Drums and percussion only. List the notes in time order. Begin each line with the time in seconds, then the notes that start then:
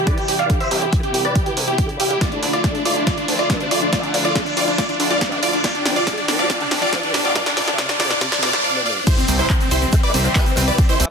0.07 kick, closed hi-hat
0.18 closed hi-hat
0.28 open hi-hat
0.39 closed hi-hat
0.50 kick, closed hi-hat
0.60 closed hi-hat
0.71 open hi-hat
0.82 closed hi-hat
0.93 kick, closed hi-hat
1.03 closed hi-hat
1.14 open hi-hat
1.25 closed hi-hat
1.35 kick, closed hi-hat
1.46 closed hi-hat
1.57 open hi-hat
1.68 closed hi-hat
1.78 kick, closed hi-hat
1.89 closed hi-hat
2.00 open hi-hat
2.10 closed hi-hat
2.21 kick, snare, closed hi-hat
2.32 closed hi-hat
2.43 open hi-hat
2.53 closed hi-hat
2.64 kick, snare, closed hi-hat
2.75 closed hi-hat
2.85 open hi-hat
2.96 closed hi-hat
3.07 kick, snare, closed hi-hat
3.18 closed hi-hat
3.28 open hi-hat
3.39 closed hi-hat
3.50 kick, snare, closed hi-hat
3.60 closed hi-hat
3.71 open hi-hat
3.82 closed hi-hat
3.93 kick, snare, closed hi-hat
4.03 closed hi-hat
4.14 open hi-hat
4.25 closed hi-hat
4.35 kick, snare, closed hi-hat
4.46 closed hi-hat
4.57 open hi-hat
4.68 closed hi-hat
4.78 kick, snare, closed hi-hat
4.89 closed hi-hat
5.00 open hi-hat
5.10 closed hi-hat
5.21 kick, snare, closed hi-hat
5.32 closed hi-hat
5.43 open hi-hat
5.53 closed hi-hat
5.64 kick, snare, closed hi-hat
5.75 closed hi-hat
5.86 snare, open hi-hat
5.96 closed hi-hat
6.07 kick, snare, closed hi-hat
6.18 closed hi-hat
6.28 snare, open hi-hat
6.39 closed hi-hat
6.50 kick, snare, closed hi-hat
6.61 closed hi-hat
6.71 snare, open hi-hat
6.82 closed hi-hat
6.93 kick, snare, closed hi-hat
7.03 closed hi-hat
7.14 snare, open hi-hat
7.25 closed hi-hat
7.36 kick, snare, closed hi-hat
7.46 snare, closed hi-hat
7.57 snare, open hi-hat
7.68 snare, closed hi-hat
7.78 kick, snare, closed hi-hat
7.89 snare, closed hi-hat
8.00 snare, open hi-hat
8.11 snare, closed hi-hat
8.21 kick, snare, closed hi-hat
8.32 snare, closed hi-hat
8.43 snare, open hi-hat
8.53 snare, closed hi-hat
9.07 kick, closed hi-hat, crash, shaker
9.18 closed hi-hat, shaker
9.28 open hi-hat, shaker
9.39 closed hi-hat, shaker
9.50 kick, clap, closed hi-hat, shaker
9.61 closed hi-hat, shaker
9.71 open hi-hat, shaker
9.82 closed hi-hat, shaker
9.92 kick, closed hi-hat, shaker
10.03 closed hi-hat
10.14 open hi-hat, shaker
10.24 closed hi-hat, shaker
10.36 kick, clap, closed hi-hat, shaker
10.46 closed hi-hat, shaker
10.57 open hi-hat, shaker
10.68 closed hi-hat, shaker
10.78 kick, closed hi-hat, shaker
10.89 closed hi-hat, shaker
11.00 open hi-hat, shaker